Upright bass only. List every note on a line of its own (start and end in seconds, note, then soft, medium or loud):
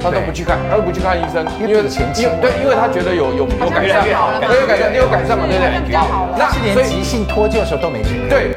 0.00 0.41 B1 medium
0.49 0.87 C2 medium
0.98 1.42 D2 medium
1.49 1.92 E2 medium
1.99 2.38 F2 medium
2.49 2.92 E2 medium
3.00 3.43 F2 medium
3.51 3.89 G2 medium
4.00 4.43 E2 medium
4.52 4.94 D2 medium
5.02 6.17 C2 medium
6.52 7.67 C2 medium
8.04 8.53 G1 medium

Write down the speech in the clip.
他都不去看，他都不去看医生，因为前期对，因为他觉得有有有改善嘛，他有改善，你有改善嘛，对不对？那是连急性脱臼的时候都没去看。对。